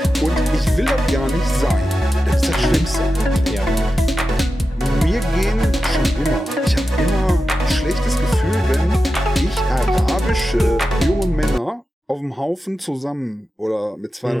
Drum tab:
HH |x---x---x---o---x---x---x---xx--|x---x---x---o---x---x---x---xx--|x---x---x---o---x---x---x---xx--|x---x---x---o---x---x---x---xx--|
CP |----------------x---------------|----------------x---------------|----------------x---------------|----------------x---------------|
SD |--o-----------------o-----------|--------------o-----o-----------|--o-----------o-----o-----------|--------------o-----o-----------|
BD |o-----------o-------o-----------|o-----------o-------o-----------|o-----------o-------o---o-------|o-----------o-------o-----------|

HH |x---x---x---o---x---x---x---xx--|x---x---x---o---x---x---x---xx--|x---x---x---o---x---x---x---xx--|
CP |----------------x---------------|----------------x---------------|----------------x---------------|
SD |--o-----------------o-----------|--------------o-----o-----------|--o-----------------o-----------|
BD |o-----------o-------o-----------|o-----------o-------o-----------|o-----o-----o-------o-----------|